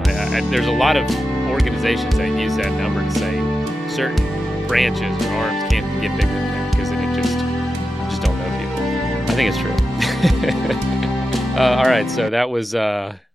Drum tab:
CC |x-------|--------|--------|
RD |-xxxxxxx|xxxxxxxx|xxxxxxxx|
SD |--o---o-|--o---o-|--o---o-|
BD |o--oo---|o--ooo--|o--oo---|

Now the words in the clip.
I, I, and there's a lot of organizations that use that number to say certain branches or arms can't be, get bigger than that because then it just you just don't know people. I think it's true. uh, all right, so that was uh,